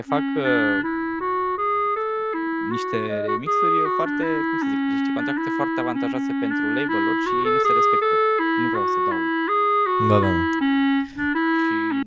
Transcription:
X:1
M:4/4
L:1/16
Q:1/4=80
K:Emix
V:1 name="Clarinet"
C2 D2 E2 F2 G2 A2 E2 F2 | G, F G2 F D E2 C3 D E3 C | C2 D2 E2 F A G2 A2 E2 F2 | E2 G2 F2 E2 C3 D E3 C |]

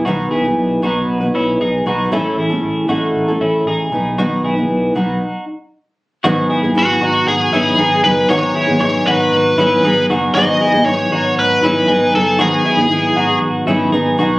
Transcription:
X:1
M:4/4
L:1/16
Q:1/4=117
K:G#phr
V:1 name="Lead electric guitar"
z16 | z16 | z16 | z4 F4 G6 B2 |
c4 c2 B8 z2 | d4 c4 B6 A2 | G8 z8 |]
V:2 name="Clean electric guitar"
[DF]2 [EG]4 [DF]4 [CE]2 [DG]2 [DF]2 | [CE]2 [EG]4 [DF]4 [CE]2 [DG]4 | [DF]2 [EG]4 [DF]4 z6 | [DF]2 [EG]4 [DF]4 [CE]2 [DG]4 |
[DF]2 [EG]4 [DF]4 [CE]2 [DG]2 [DF]2 | [DF]2 [EG]4 [DF]4 [CE]2 [DG]4 | [DF]2 [EG]4 [DF]4 [CE]2 [DG]2 [DF]2 |]
V:3 name="Steel-string acoustic guitar"
[B,,D,F,B,DB]3 [F,B,DB]3 [F,B,DB]3 [F,B,DB]4- [F,B,DB] [F,B,DB]2 | [A,,E,A,CEA]3 [A,CEA]3 [A,CEA]3 [A,CEA]4- [A,CEA] [F,B,DB]2 | [B,,D,F,B,DB]3 [F,B,DB]3 [F,B,DB]2 z8 | [G,,D,F,B,DG]3 [F,B,DG] [F,B,DG]6 [F,B,DG]2 [F,B,DG]2 [F,B,DG]2 |
[G,,D,F,B,DG]3 [F,B,DG] [F,B,DG]6 [F,B,DG]2 [F,B,DG]2 [F,B,DG]2 | [G,,D,F,B,DG]3 [F,B,DG] [F,B,DG]6 [F,B,DG]2 [F,B,DG]2 [F,B,DG]2 | [G,,D,F,B,DG]3 [F,B,DG] [F,B,DG]6 [F,B,DG]2 [F,B,DG]2 [F,B,DG]2 |]
V:4 name="Fingered electric bass" clef=bass
B,,,2 B,,,2 B,,,2 B,,,2 B,,,2 B,,,2 B,,,2 B,,,2 | A,,,2 A,,,2 A,,,2 A,,,2 A,,,2 A,,,2 A,,,2 B,,,2- | B,,,2 B,,,2 B,,,2 B,,,2 z8 | G,,,2 z G,,, G,,,2 G,,,2 G,,,2 G,,,2 G,,,2 F,,,2 |
G,,,2 z G,,, G,,,2 G,,,2 G,,,2 G,,,2 G,,,2 F,,,2 | G,,,2 z G,,, G,,,2 G,,,2 G,,,2 G,,,2 G,,,2 F,,,2 | G,,,2 z G,,, G,,,2 G,,,2 G,,,2 G,,,2 G,,,2 B,,,2 |]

